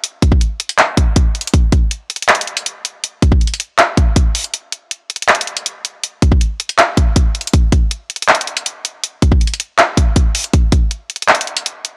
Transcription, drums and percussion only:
0.04 closed hi-hat medium
0.22 kick medium
0.22 closed hi-hat medium
0.32 kick medium
0.41 closed hi-hat medium
0.60 closed hi-hat medium
0.69 closed hi-hat medium
0.79 clap loud
0.79 closed hi-hat medium
0.97 kick medium
0.97 closed hi-hat medium
1.16 kick loud
1.16 closed hi-hat medium
1.35 closed hi-hat soft
1.41 closed hi-hat medium
1.47 closed hi-hat medium
1.54 kick loud
1.54 closed hi-hat medium
1.72 kick medium
1.72 closed hi-hat medium
1.91 closed hi-hat medium
2.10 closed hi-hat medium
2.16 closed hi-hat medium
2.22 closed hi-hat medium
2.29 clap loud
2.29 closed hi-hat medium
2.35 closed hi-hat medium
2.41 closed hi-hat medium
2.47 closed hi-hat soft
2.57 closed hi-hat medium
2.66 closed hi-hat medium
2.85 closed hi-hat medium
3.04 closed hi-hat medium
3.22 kick medium
3.22 closed hi-hat medium
3.32 kick loud
3.41 closed hi-hat soft
3.47 closed hi-hat medium
3.54 closed hi-hat medium
3.60 closed hi-hat medium
3.79 clap loud
3.79 closed hi-hat medium
3.97 kick medium
3.97 closed hi-hat medium
4.16 kick medium
4.16 closed hi-hat medium
4.35 closed hi-hat medium
4.35 open hi-hat medium
4.44 closed hi-hat medium
4.54 closed hi-hat medium
4.72 closed hi-hat medium
4.91 closed hi-hat medium
5.10 closed hi-hat soft
5.16 closed hi-hat medium
5.22 closed hi-hat medium
5.29 clap loud
5.29 closed hi-hat medium
5.35 closed hi-hat medium
5.41 closed hi-hat medium
5.47 closed hi-hat soft
5.57 closed hi-hat medium
5.66 closed hi-hat medium
5.85 closed hi-hat medium
6.04 closed hi-hat medium
6.22 kick medium
6.22 closed hi-hat medium
6.32 kick medium
6.41 closed hi-hat medium
6.60 closed hi-hat medium
6.69 closed hi-hat medium
6.79 clap loud
6.79 closed hi-hat medium
6.97 kick loud
6.97 closed hi-hat medium
7.16 kick medium
7.16 closed hi-hat medium
7.35 closed hi-hat soft
7.41 closed hi-hat medium
7.47 closed hi-hat medium
7.54 kick loud
7.54 closed hi-hat medium
7.72 kick medium
7.72 closed hi-hat medium
7.91 closed hi-hat medium
8.10 closed hi-hat soft
8.16 closed hi-hat medium
8.22 closed hi-hat medium
8.28 clap loud
8.28 closed hi-hat medium
8.35 closed hi-hat medium
8.41 closed hi-hat medium
8.47 closed hi-hat soft
8.57 closed hi-hat medium
8.66 closed hi-hat medium
8.85 closed hi-hat medium
9.04 closed hi-hat medium
9.22 kick medium
9.22 closed hi-hat medium
9.32 kick medium
9.41 closed hi-hat soft
9.47 closed hi-hat medium
9.54 closed hi-hat medium
9.60 closed hi-hat medium
9.79 clap loud
9.79 closed hi-hat medium
9.97 kick medium
9.97 closed hi-hat medium
10.16 kick medium
10.16 closed hi-hat medium
10.35 closed hi-hat medium
10.35 open hi-hat medium
10.44 closed hi-hat medium
10.54 kick loud
10.54 closed hi-hat medium
10.72 kick medium
10.72 closed hi-hat medium
10.91 closed hi-hat medium
11.10 closed hi-hat soft
11.16 closed hi-hat medium
11.22 closed hi-hat medium
11.28 clap loud
11.28 closed hi-hat medium
11.35 closed hi-hat medium
11.41 closed hi-hat medium
11.47 closed hi-hat soft
11.57 closed hi-hat medium
11.66 closed hi-hat medium
11.85 closed hi-hat medium

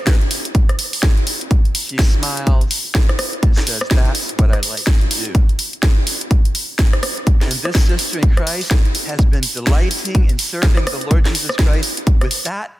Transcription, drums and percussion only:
0.07 kick loud
0.07 snare loud
0.07 closed hi-hat medium
0.21 closed hi-hat soft
0.31 open hi-hat loud
0.45 closed hi-hat medium
0.55 kick loud
0.55 closed hi-hat medium
0.69 cross-stick medium
0.69 closed hi-hat medium
0.79 open hi-hat loud
0.93 open hi-hat medium
1.03 kick loud
1.03 snare loud
1.17 closed hi-hat soft
1.27 open hi-hat loud
1.41 closed hi-hat soft
1.51 kick loud
1.51 closed hi-hat medium
1.65 closed hi-hat soft
1.75 open hi-hat loud
1.89 closed hi-hat soft
1.99 kick loud
1.99 snare loud
1.99 closed hi-hat medium
2.23 open hi-hat loud
2.37 closed hi-hat medium
2.47 kick loud
2.47 closed hi-hat medium
2.61 closed hi-hat medium
2.71 open hi-hat loud
2.95 kick loud
2.95 snare loud
3.09 cross-stick medium
3.09 closed hi-hat soft
3.19 cross-stick medium
3.19 open hi-hat loud
3.33 closed hi-hat soft
3.43 kick loud
3.43 closed hi-hat medium
3.57 snare soft
3.57 closed hi-hat soft
3.67 open hi-hat loud
3.81 cross-stick medium
3.91 kick loud
3.91 snare loud
3.91 closed hi-hat medium
4.05 closed hi-hat soft
4.15 open hi-hat loud
4.29 closed hi-hat soft
4.39 kick loud
4.39 closed hi-hat medium
4.53 cross-stick medium
4.53 closed hi-hat medium
4.63 open hi-hat loud
4.77 open hi-hat medium
4.87 kick loud
4.87 snare loud
5.01 closed hi-hat soft
5.11 open hi-hat loud
5.25 closed hi-hat soft
5.35 kick loud
5.35 closed hi-hat medium
5.49 closed hi-hat soft
5.59 open hi-hat loud
5.73 closed hi-hat soft
5.83 kick loud
5.83 snare loud
5.83 closed hi-hat medium
6.07 open hi-hat loud
6.21 closed hi-hat medium
6.31 kick loud
6.31 closed hi-hat medium
6.45 closed hi-hat medium
6.55 open hi-hat loud
6.79 kick loud
6.79 snare loud
6.79 closed hi-hat medium
6.93 cross-stick medium
6.93 closed hi-hat soft
7.03 cross-stick medium
7.03 open hi-hat loud
7.17 closed hi-hat soft
7.27 kick loud
7.27 closed hi-hat medium
7.41 snare soft
7.41 closed hi-hat soft
7.51 open hi-hat loud
7.65 cross-stick medium
7.65 closed hi-hat soft
7.75 kick loud
7.75 snare loud
7.75 closed hi-hat medium
7.89 closed hi-hat soft
7.99 open hi-hat loud
8.13 closed hi-hat medium
8.23 kick loud
8.23 closed hi-hat medium
8.37 cross-stick medium
8.37 closed hi-hat medium
8.47 open hi-hat loud
8.61 open hi-hat medium
8.71 kick loud
8.71 snare loud
8.85 closed hi-hat soft
8.95 open hi-hat loud
9.09 closed hi-hat soft
9.19 kick loud
9.19 closed hi-hat medium
9.33 closed hi-hat soft
9.43 open hi-hat loud
9.57 closed hi-hat soft
9.67 kick loud
9.67 snare loud
9.67 closed hi-hat medium
9.91 open hi-hat loud
10.05 closed hi-hat medium
10.15 kick loud
10.15 closed hi-hat medium
10.29 closed hi-hat medium
10.39 open hi-hat loud
10.63 kick loud
10.63 snare loud
10.63 closed hi-hat medium
10.77 cross-stick medium
10.77 closed hi-hat soft
10.87 cross-stick medium
10.87 open hi-hat loud
11.01 closed hi-hat soft
11.11 kick loud
11.11 closed hi-hat medium
11.25 snare soft
11.25 closed hi-hat soft
11.35 open hi-hat loud
11.49 cross-stick medium
11.49 closed hi-hat soft
11.59 kick loud
11.59 snare loud
11.59 closed hi-hat medium
11.73 closed hi-hat soft
11.83 open hi-hat loud
11.97 closed hi-hat medium
12.07 kick loud
12.07 closed hi-hat medium
12.21 cross-stick medium
12.21 closed hi-hat medium
12.31 open hi-hat loud
12.45 open hi-hat medium

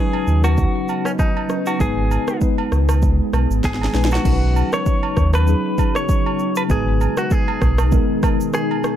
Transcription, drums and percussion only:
0.13 high agogo medium
0.27 shaker soft
0.44 cross-stick loud
0.44 high agogo medium
0.44 shaker medium
0.57 kick loud
0.57 shaker medium
0.88 high agogo medium
0.88 shaker medium
1.05 cross-stick medium
1.05 shaker medium
1.19 kick loud
1.19 low woodblock medium
1.19 shaker medium
1.37 high agogo medium
1.49 cross-stick medium
1.49 shaker soft
1.66 high agogo medium
1.66 shaker medium
1.80 kick loud
1.80 shaker medium
2.11 high agogo medium
2.11 shaker medium
2.28 cross-stick loud
2.28 shaker medium
2.41 kick loud
2.41 shaker medium
2.58 high agogo medium
2.72 cross-stick medium
2.72 shaker soft
2.89 cross-stick loud
2.89 high agogo medium
2.89 shaker medium
3.02 kick loud
3.02 shaker medium
3.33 cross-stick medium
3.33 high agogo medium
3.33 shaker medium
3.51 shaker medium
3.64 kick loud
3.64 snare medium
3.64 low woodblock medium
3.64 shaker medium
3.74 snare medium
3.82 snare medium
3.82 high agogo medium
3.94 snare medium
3.94 shaker soft
4.05 snare medium
4.11 high agogo medium
4.11 shaker medium
4.15 snare medium
4.25 kick loud
4.25 crash loud
4.25 shaker medium
4.56 high agogo medium
4.56 shaker medium
4.73 cross-stick loud
4.73 shaker medium
4.86 kick loud
4.86 shaker medium
5.03 high agogo medium
5.17 kick medium
5.17 cross-stick medium
5.17 shaker medium
5.33 cross-stick loud
5.33 high agogo medium
5.33 shaker medium
5.47 shaker medium
5.78 kick medium
5.78 high agogo medium
5.78 shaker medium
5.95 cross-stick medium
5.95 shaker medium
6.09 kick loud
6.09 shaker medium
6.26 high agogo medium
6.39 shaker soft
6.56 high agogo medium
6.56 shaker medium
6.70 kick loud
6.70 shaker medium
7.01 high agogo medium
7.01 shaker medium
7.17 cross-stick loud
7.17 shaker medium
7.31 kick loud
7.31 shaker medium
7.48 high agogo medium
7.62 kick medium
7.62 cross-stick medium
7.62 shaker medium
7.78 cross-stick loud
7.78 high agogo medium
7.78 shaker medium
7.92 kick loud
7.92 shaker medium
8.23 kick medium
8.23 cross-stick medium
8.23 high agogo medium
8.23 shaker medium
8.41 shaker medium
8.54 cross-stick loud
8.54 shaker medium
8.71 high agogo medium
8.84 cross-stick loud
8.84 shaker soft

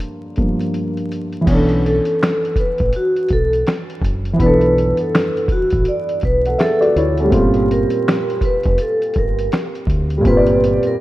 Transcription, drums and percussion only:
0.00 closed hi-hat medium
0.36 kick medium
0.36 closed hi-hat soft
0.60 closed hi-hat soft
0.74 closed hi-hat medium
0.97 closed hi-hat soft
1.12 closed hi-hat medium
1.33 closed hi-hat soft
1.47 kick loud
1.47 closed hi-hat medium
1.47 crash medium
1.69 closed hi-hat soft
1.86 closed hi-hat medium
2.05 closed hi-hat medium
2.23 finger snap loud
2.23 snare loud
2.23 closed hi-hat medium
2.45 closed hi-hat soft
2.56 kick medium
2.56 closed hi-hat medium
2.78 kick loud
2.78 closed hi-hat soft
2.93 closed hi-hat medium
3.16 closed hi-hat soft
3.29 kick medium
3.29 closed hi-hat medium
3.53 closed hi-hat soft
3.67 finger snap medium
3.67 snare loud
3.67 closed hi-hat medium
3.90 closed hi-hat soft
4.01 kick medium
4.01 closed hi-hat medium
4.25 closed hi-hat soft
4.40 kick loud
4.40 closed hi-hat medium
4.61 closed hi-hat soft
4.78 closed hi-hat medium
4.97 closed hi-hat soft
5.15 finger snap loud
5.15 snare loud
5.15 closed hi-hat medium
5.37 closed hi-hat soft
5.48 kick medium
5.48 closed hi-hat medium
5.70 kick loud
5.70 closed hi-hat medium
5.85 closed hi-hat medium
6.09 closed hi-hat soft
6.21 kick loud
6.21 closed hi-hat medium
6.46 closed hi-hat soft
6.59 finger snap medium
6.59 snare loud
6.59 closed hi-hat medium
6.82 closed hi-hat soft
6.97 closed hi-hat medium
7.18 closed hi-hat soft
7.32 kick loud
7.32 closed hi-hat medium
7.54 closed hi-hat soft
7.71 closed hi-hat medium
7.90 closed hi-hat medium
8.08 finger snap loud
8.08 snare loud
8.08 closed hi-hat medium
8.30 closed hi-hat soft
8.41 kick medium
8.41 closed hi-hat medium
8.63 kick loud
8.63 closed hi-hat soft
8.78 closed hi-hat medium
9.02 closed hi-hat soft
9.14 kick loud
9.14 closed hi-hat medium
9.39 closed hi-hat soft
9.52 finger snap medium
9.52 snare loud
9.52 closed hi-hat medium
9.75 closed hi-hat soft
9.87 kick medium
9.87 closed hi-hat medium
10.10 closed hi-hat soft
10.25 kick loud
10.25 closed hi-hat medium
10.47 closed hi-hat soft
10.64 closed hi-hat medium
10.83 closed hi-hat medium

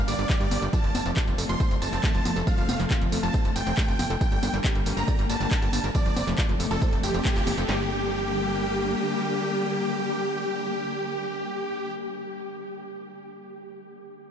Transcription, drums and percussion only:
0.08 open hi-hat loud
0.08 tambourine medium
0.19 closed hi-hat soft
0.19 tambourine soft
0.30 kick loud
0.30 clap loud
0.30 closed hi-hat medium
0.30 tambourine soft
0.41 closed hi-hat soft
0.41 tambourine soft
0.51 open hi-hat loud
0.51 tambourine medium
0.51 high conga medium
0.62 closed hi-hat soft
0.62 tambourine soft
0.73 kick loud
0.73 closed hi-hat medium
0.73 tambourine soft
0.84 closed hi-hat soft
0.84 tambourine soft
0.95 open hi-hat loud
0.95 tambourine medium
0.95 high conga medium
1.06 closed hi-hat soft
1.06 tambourine soft
1.17 kick loud
1.17 clap loud
1.17 closed hi-hat medium
1.17 tambourine soft
1.27 closed hi-hat soft
1.27 tambourine soft
1.38 open hi-hat loud
1.38 tambourine medium
1.49 closed hi-hat soft
1.49 tambourine soft
1.60 kick loud
1.60 closed hi-hat medium
1.60 tambourine soft
1.71 closed hi-hat soft
1.71 tambourine soft
1.82 open hi-hat loud
1.82 tambourine medium
1.93 closed hi-hat soft
1.93 tambourine soft
2.04 kick loud
2.04 clap loud
2.04 closed hi-hat medium
2.04 tambourine soft
2.15 closed hi-hat soft
2.15 tambourine soft
2.25 open hi-hat loud
2.25 tambourine medium
2.25 high conga medium
2.36 closed hi-hat soft
2.36 tambourine soft
2.47 kick loud
2.47 closed hi-hat medium
2.47 tambourine soft
2.58 closed hi-hat soft
2.58 tambourine soft
2.69 open hi-hat loud
2.69 tambourine medium
2.69 high conga medium
2.80 clap soft
2.80 closed hi-hat soft
2.80 tambourine soft
2.91 kick loud
2.91 clap loud
2.91 closed hi-hat medium
2.91 tambourine soft
3.01 closed hi-hat soft
3.01 tambourine soft
3.12 open hi-hat loud
3.12 tambourine medium
3.23 tambourine soft
3.34 kick loud
3.34 closed hi-hat medium
3.34 tambourine soft
3.45 closed hi-hat soft
3.45 tambourine soft
3.56 open hi-hat loud
3.56 tambourine medium
3.67 closed hi-hat soft
3.67 tambourine soft
3.77 kick loud
3.77 clap loud
3.77 closed hi-hat medium
3.77 tambourine soft
3.88 closed hi-hat soft
3.88 tambourine soft
3.99 open hi-hat loud
3.99 tambourine medium
3.99 high conga medium
4.10 closed hi-hat soft
4.10 tambourine soft
4.21 kick loud
4.21 closed hi-hat medium
4.21 tambourine soft
4.32 closed hi-hat soft
4.32 tambourine soft
4.43 open hi-hat loud
4.43 tambourine medium
4.43 high conga medium
4.54 closed hi-hat soft
4.54 tambourine soft
4.64 kick loud
4.64 clap loud
4.64 closed hi-hat medium
4.64 tambourine soft
4.75 closed hi-hat soft
4.75 tambourine soft
4.86 open hi-hat loud
4.86 tambourine medium
4.97 tambourine soft
5.08 kick loud
5.08 closed hi-hat medium
5.08 tambourine soft
5.19 closed hi-hat soft
5.19 tambourine soft
5.30 open hi-hat loud
5.30 tambourine medium
5.40 closed hi-hat soft
5.40 tambourine soft
5.51 kick loud
5.51 clap loud
5.51 closed hi-hat medium
5.51 tambourine soft
5.62 closed hi-hat soft
5.62 tambourine soft
5.73 open hi-hat loud
5.73 tambourine medium
5.73 high conga medium
5.84 closed hi-hat soft
5.84 tambourine soft
5.95 kick loud
5.95 closed hi-hat medium
5.95 tambourine soft
6.06 closed hi-hat soft
6.06 tambourine soft
6.17 open hi-hat loud
6.17 tambourine medium
6.17 high conga medium
6.27 clap soft
6.27 closed hi-hat soft
6.27 tambourine soft
6.38 kick loud
6.38 clap loud
6.38 closed hi-hat medium
6.38 tambourine soft
6.49 closed hi-hat soft
6.49 tambourine soft
6.60 open hi-hat loud
6.60 tambourine medium
6.71 closed hi-hat soft
6.71 tambourine soft
6.82 kick loud
6.82 closed hi-hat medium
6.82 tambourine soft
6.93 closed hi-hat soft
6.93 tambourine soft
7.03 open hi-hat loud
7.03 tambourine medium
7.14 closed hi-hat soft
7.14 tambourine soft
7.25 kick loud
7.25 clap loud
7.25 closed hi-hat medium
7.25 tambourine soft
7.36 clap soft
7.36 closed hi-hat soft
7.36 tambourine soft
7.47 open hi-hat loud
7.47 tambourine medium
7.47 high conga medium
7.58 closed hi-hat soft
7.58 tambourine soft
7.69 snare loud
7.69 clap medium

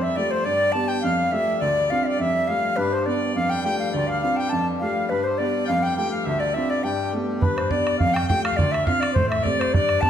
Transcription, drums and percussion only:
7.42 bodhran medium
7.58 bodhran soft
7.71 bodhran medium
7.87 bodhran soft
8.00 bodhran medium
8.09 bodhran soft
8.16 bodhran medium
8.23 bodhran soft
8.30 bodhran medium
8.45 bodhran medium
8.52 bodhran soft
8.59 bodhran medium
8.74 bodhran soft
8.87 bodhran medium
9.03 bodhran medium
9.16 bodhran medium
9.24 bodhran soft
9.32 bodhran medium
9.39 bodhran soft
9.46 bodhran medium
9.61 bodhran medium
9.68 bodhran soft
9.74 bodhran medium
9.89 bodhran medium
10.03 bodhran medium

